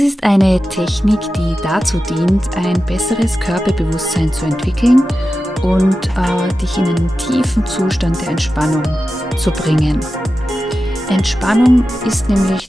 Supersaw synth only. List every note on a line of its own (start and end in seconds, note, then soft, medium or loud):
0.41 0.70 D#4 medium
0.41 0.70 G#4 medium
0.41 0.70 C5 medium
0.76 1.67 D#4 medium
0.76 1.67 G#4 medium
0.76 1.67 D#5 loud
1.70 1.80 D#4 medium
1.70 1.80 G#4 medium
1.70 1.80 D#5 loud
1.81 2.25 D#4 medium
1.81 2.25 G#4 medium
1.81 2.25 A#4 medium
2.28 2.57 D#4 medium
2.28 2.57 G#4 medium
2.28 2.57 C5 medium
2.63 3.54 D#4 medium
2.63 3.54 G#4 medium
2.63 3.54 D#5 loud
3.57 3.67 D#4 medium
3.57 3.67 G#4 medium
3.57 3.67 D#5 loud
3.69 4.13 D#4 medium
3.69 4.13 G#4 medium
3.69 4.13 A#4 medium
4.16 4.45 D4 medium
4.16 4.45 F4 medium
4.16 4.45 A#4 medium
4.51 5.42 D4 loud
4.51 5.42 F4 medium
4.51 5.42 C5 loud
5.45 5.55 D4 medium
5.45 5.55 F4 medium
5.45 5.55 C5 loud
5.56 6.00 D4 medium
5.56 6.00 F4 medium
5.56 6.00 G#4 medium
6.03 6.32 D4 medium
6.03 6.32 F4 medium
6.03 6.32 A#4 medium
6.38 7.29 D4 medium
6.38 7.29 F4 medium
6.38 7.29 C5 loud
7.32 7.50 D4 medium
7.32 7.50 F4 medium
7.32 7.50 C5 medium
7.56 7.88 D4 medium
7.56 7.88 F4 medium
7.56 7.88 G#4 loud
7.91 8.20 C4 medium
7.91 8.20 F4 medium
7.91 8.20 G#4 medium
8.26 9.17 C4 medium
8.26 9.17 F4 medium
8.26 9.17 A#4 loud
9.20 9.30 C4 medium
9.20 9.30 F4 medium
9.20 9.30 A#4 loud
9.31 9.75 C4 medium
9.31 9.75 F4 medium
9.31 9.75 G4 medium
9.78 10.07 C4 medium
9.78 10.07 F4 medium
9.78 10.07 G#4 medium
10.13 11.04 C4 medium
10.13 11.04 F4 medium
10.13 11.04 A#4 loud
11.07 11.17 C4 medium
11.07 11.17 F4 medium
11.07 11.17 A#4 loud
11.19 11.63 C4 medium
11.19 11.63 F4 medium
11.19 11.63 G4 medium
11.66 11.95 A#3 medium
11.66 11.95 C#4 medium
11.66 11.95 F4 medium
11.66 11.95 G#4 medium
11.66 11.95 C#5 medium
12.01 12.60 A#3 medium
12.01 12.60 C#4 medium
12.01 12.60 F4 medium
12.01 12.60 G#4 medium
12.01 12.60 D#5 loud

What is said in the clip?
ist eine Technik, die dazu dient, ein besseres Körperbewusstsein zu entwickeln und äh, dich in einen tiefen Zustand der Entspannung zu bringen. Entspannung ist nämlich